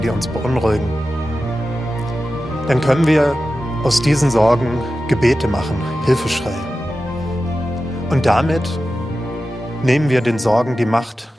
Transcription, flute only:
0.00 1.22 A#4 medium
1.40 1.91 F5 medium
1.94 2.00 A#5 medium
2.23 2.27 C6 medium
2.30 2.49 D6 medium
2.49 3.05 D#6 medium
3.04 3.58 A#5 medium
3.59 4.13 C6 medium
4.14 4.41 A#5 medium
4.44 4.53 G5 medium
4.51 4.68 A5 medium
4.69 5.77 A#5 medium
5.78 6.34 C6 medium
6.33 6.88 G5 medium
6.88 7.46 A5 medium
7.44 7.79 F5 medium
8.00 8.50 D5 medium
8.54 9.11 C5 medium
9.09 10.02 A#4 medium
10.18 11.04 F5 soft

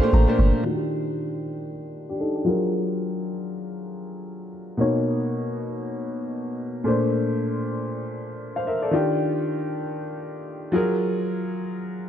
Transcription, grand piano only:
0.00 0.01 A#2 medium
0.00 0.22 A#2 medium
0.00 0.02 A3 medium
0.00 0.22 A3 medium
0.00 0.03 D4 medium
0.00 0.22 D4 medium
0.00 0.66 G4 loud
0.00 0.03 C5 loud
0.00 0.23 C5 loud
0.00 0.11 F5 medium
0.13 0.61 A#5 medium
0.27 0.58 A#2 medium
0.27 0.58 A3 medium
0.27 0.59 D4 medium
0.27 0.59 C5 loud
0.63 2.42 D#3 medium
0.63 1.66 D4 medium
0.63 1.67 F4 medium
0.63 0.73 F#4 medium
0.73 1.70 G4 medium
2.09 2.20 D4 medium
2.09 2.20 G4 medium
2.20 2.35 D#4 medium
2.20 2.34 A4 medium
2.36 2.60 D4 medium
2.36 2.60 G4 medium
2.45 4.48 F#3 medium
2.45 4.49 F4 medium
2.45 4.49 G#4 medium
2.45 4.50 A#4 medium
4.77 6.81 B2 medium
4.77 6.81 A#3 medium
4.77 6.82 D#4 medium
4.77 6.83 C#5 medium
6.84 8.88 A#2 medium
6.84 8.88 A3 medium
6.84 8.89 D4 medium
6.84 8.13 C5 medium
8.56 8.67 C5 medium
8.56 8.66 F5 medium
8.67 8.81 A#4 medium
8.67 8.81 E5 medium
8.82 9.07 A4 medium
8.82 9.06 D5 medium
8.91 10.69 D#3 medium
8.91 10.70 D4 medium
8.91 10.70 F4 medium
8.91 10.71 G4 medium
10.72 12.08 F#3 medium
10.72 12.08 F4 medium
10.72 12.08 G#4 medium
10.72 12.08 A#4 medium

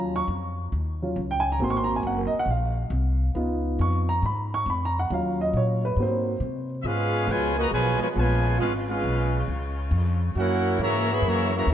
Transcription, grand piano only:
0.00 0.19 F#3 medium
0.00 0.19 C#4 soft
0.00 0.19 F4 medium
0.00 0.15 A#5 medium
0.16 0.24 C#6 loud
1.02 1.15 F#3 soft
1.02 1.15 C#4 soft
1.02 1.16 F4 medium
1.31 1.45 G5 medium
1.40 1.50 G#5 medium
1.52 1.60 A#5 medium
1.60 2.29 A#3 medium
1.60 2.30 C4 medium
1.60 2.30 F#4 medium
1.60 1.71 C6 medium
1.70 1.75 C#6 loud
1.77 1.90 C6 medium
1.84 1.94 A#5 medium
1.96 2.04 G#5 medium
2.07 2.20 F#5 medium
2.18 2.33 A#4 soft
2.27 2.37 D#5 medium
2.39 2.47 F#5 medium
2.50 3.33 F5 medium
3.35 4.04 B3 medium
3.35 4.05 D#4 medium
3.35 4.05 F4 medium
3.81 4.08 C#6 medium
4.09 4.23 A#5 medium
4.26 4.52 B5 medium
4.54 4.67 C#6 loud
4.70 4.82 B5 medium
4.85 4.97 A#5 medium
4.99 5.12 F#5 medium
5.11 5.80 F#3 medium
5.11 5.80 C#4 medium
5.11 5.80 F4 medium
5.11 5.40 F5 medium
5.41 5.54 D#5 medium
5.57 5.84 C#5 medium
5.85 5.98 B4 medium
5.99 6.32 A#3 soft
5.99 6.32 C4 soft
5.99 6.32 F#4 medium
5.99 6.69 C5 medium

